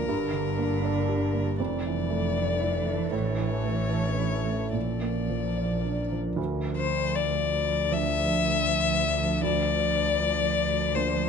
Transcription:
Already playing: D2 D3 A#3 D4 F4 A#4 D5
0.08 G1 G2 D3
0.33 D3
0.58 A#3
0.84 D5
1.08 G4
1.33 A#3
1.59 F1 F2 E3 A4 D5
1.86 E3
2.10 A3
2.37 D5
2.60 E4
2.86 A3
3.11 A1 A2 C#5
3.37 E3
3.63 A3
3.93 C#5
4.19 E4
4.45 A3
4.73 A#1 A#2 F3 D5
5.02 A#3
5.29 F3
5.57 D5
5.84 D4
6.12 F3
6.36 D2 F3 D4 A4
6.76 C5
7.15 D5
7.91 F3 D4 D5 E5
9.43 D2 A#4 D5
10.95 A#3 D4 C5 D5

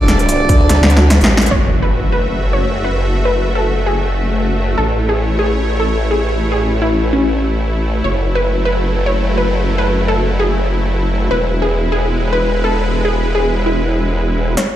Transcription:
Already playing: E1 A3 D4 F#4 A4 D5
0.08 snare, closed hi-hat
0.19 D4 A4 D5, closed hi-hat
0.29 closed hi-hat
0.49 D2, kick, closed hi-hat
0.69 D2, snare, closed hi-hat
0.80 D2, snare
0.90 closed hi-hat
0.97 snare
1.10 snare, closed hi-hat
1.21 A1, snare, closed hi-hat
1.37 snare
1.41 closed hi-hat
1.46 closed hi-hat
1.51 F#1 A3 F#4 C#5 E5, crash, impact
1.82 B4
2.12 B4
2.53 C#5
2.84 B4
3.25 B4
3.55 A4
3.86 G#4
4.78 A1 E4 A4 C#5
5.09 G#4
5.39 G#4
5.80 A4
6.11 G#4
6.52 G#4
6.82 E4
7.13 C#4
8.04 F#1 F#3 A3 C#5
8.35 B4
8.65 B4
9.06 C#5
9.38 B4
9.78 B4
10.08 A4
10.40 G#4
11.31 E1 G#3 B4
11.62 G#4
11.92 G#4
12.33 B4
12.64 A4
13.05 G#4
13.35 G#4
13.66 E4
14.57 A3 F#4 C#5 E5, snare, closed hi-hat, riser

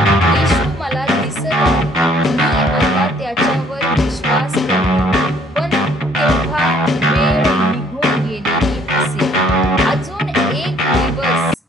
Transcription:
0.05 G2, floor tom
0.21 E2, floor tom
0.35 C3, floor tom
0.49 D2, kick, snare, open hi-hat
0.64 D2
0.93 D2
1.08 G2, snare, open hi-hat
1.23 D2
1.37 D2
1.51 D2
1.66 kick, snare, open hi-hat
1.82 D2
1.96 E2
2.23 D2, snare, open hi-hat
2.39 D2
2.53 kick
2.67 kick
2.81 F#2, kick, snare, open hi-hat
3.09 D2
3.38 D2, snare, open hi-hat
3.53 D2
3.82 E2
3.96 D2, kick, snare, open hi-hat
4.25 D2
4.40 D2
4.54 D2, snare, open hi-hat
4.70 F#2
4.84 kick
4.99 kick
5.13 D2, kick, snare, open hi-hat
5.28 D2
5.58 D2
5.71 G2, snare, open hi-hat
5.87 D2
6.01 D2
6.16 D2
6.29 kick, snare, open hi-hat
6.44 D2
6.58 E2
6.86 D2, snare, open hi-hat
7.02 D2
7.16 kick
7.30 kick
7.44 F#2, kick, snare, open hi-hat
7.73 D2
8.03 D2, snare, open hi-hat
8.17 D2
8.47 E2
8.61 D2, kick, snare, open hi-hat
8.90 D2
9.05 D2
9.20 D2, snare, open hi-hat
9.34 F#2
9.49 kick
9.63 kick
9.78 D2, kick, snare, open hi-hat
9.93 D2
10.21 D2
10.35 G2, snare, open hi-hat
10.51 D2
10.65 D2
10.79 D2
10.94 kick, snare, open hi-hat
11.08 D2
11.24 E2

